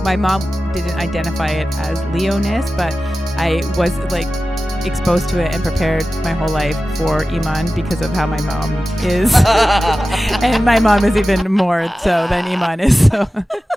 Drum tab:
TB |x-xxx-xxx-xxx-xx|x-xxx-xxx-xxx-xx|x-xxx-xxx-xxx-xx|x-xxx-xxx-xxx-xx|

TB |x-xxx-xxx-xxx-xx|x-xxx-xxx-xxx-xx|